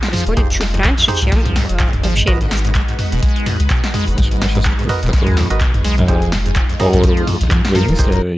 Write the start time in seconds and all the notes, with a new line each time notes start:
Already playing: G#3 D#4 F4
0.03 snare, closed hi-hat
0.13 F3, mid tom, open hi-hat
0.26 D#1, closed hi-hat
0.37 F1 F2 D#4 G4 G#4 C5, kick, closed hi-hat
0.50 F2, closed hi-hat
0.61 snare, open hi-hat
0.74 F2, closed hi-hat
0.84 F3, kick, clap, closed hi-hat
0.98 F2, closed hi-hat
1.08 D#4 G4 G#4 C5, mid tom, open hi-hat
1.22 C2 G#2, closed hi-hat
1.32 F3, kick, snare, closed hi-hat
1.45 C2, closed hi-hat, mid tom
1.56 F2, snare, open hi-hat
1.69 F1, closed hi-hat
1.79 G#2, kick, clap, closed hi-hat
1.93 F1, closed hi-hat, mid tom
2.03 G#1 F3, open hi-hat
2.17 closed hi-hat, mid tom
2.27 G#1 G#2 G#3 F#4 A#4 B4 D#5, kick, closed hi-hat
2.41 G#2, closed hi-hat
2.51 snare, open hi-hat
2.65 G#2, closed hi-hat
2.75 G#3, kick, clap, closed hi-hat
2.88 G#2, closed hi-hat
2.99 mid tom, open hi-hat
3.12 D#1 B2, closed hi-hat
3.22 G#3, kick, closed hi-hat
3.36 closed hi-hat
3.46 G#2, mid tom, open hi-hat
3.60 C#2, closed hi-hat
3.70 B2, kick, clap, closed hi-hat
3.84 snare, closed hi-hat
3.94 G#3, mid tom, open hi-hat
4.08 F#1, closed hi-hat
4.18 G#1 G#2, kick, closed hi-hat
4.31 G#2, closed hi-hat
4.42 snare, open hi-hat
4.55 G#2, closed hi-hat
4.65 G#3, kick, clap, closed hi-hat
4.79 G#2, closed hi-hat
4.89 F#4 A#4 B4 D#5, mid tom, open hi-hat
5.03 D#1 B2, closed hi-hat
5.13 G#3, kick, snare, closed hi-hat
5.27 D#2, closed hi-hat, mid tom
5.37 G#2, snare, open hi-hat
5.50 G#1 F#4 A#4 B4 D#5, closed hi-hat
5.61 B2, kick, clap, closed hi-hat
5.74 G#1, closed hi-hat, mid tom
5.84 B1 G#3, open hi-hat
5.98 closed hi-hat, mid tom
6.08 F1 F2 D#4 F4 G4 G#4 C5, kick, closed hi-hat
6.22 F2, closed hi-hat
6.32 snare, open hi-hat
6.46 F2, closed hi-hat
6.56 F3, kick, clap, closed hi-hat
6.69 F2, closed hi-hat
6.80 D#4 G4 G#4 D#5, mid tom, open hi-hat
6.93 C2 G#2, closed hi-hat
7.04 F3, kick, closed hi-hat
7.17 closed hi-hat
7.27 F2, mid tom, open hi-hat
7.41 A#1, closed hi-hat
7.51 G#2, kick, clap, closed hi-hat
7.65 snare, closed hi-hat
7.75 F3 A#4, mid tom, open hi-hat
7.88 D#1, closed hi-hat
7.99 F1 F2 D#4 G4 G#4 A#4 C5, kick, closed hi-hat
8.12 F2 A#4, closed hi-hat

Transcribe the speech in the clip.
происходит чуть раньше, чем а, общее место. Знаешь, у меня сейчас какой-то такой э, по Оруэллу прям двоемыслие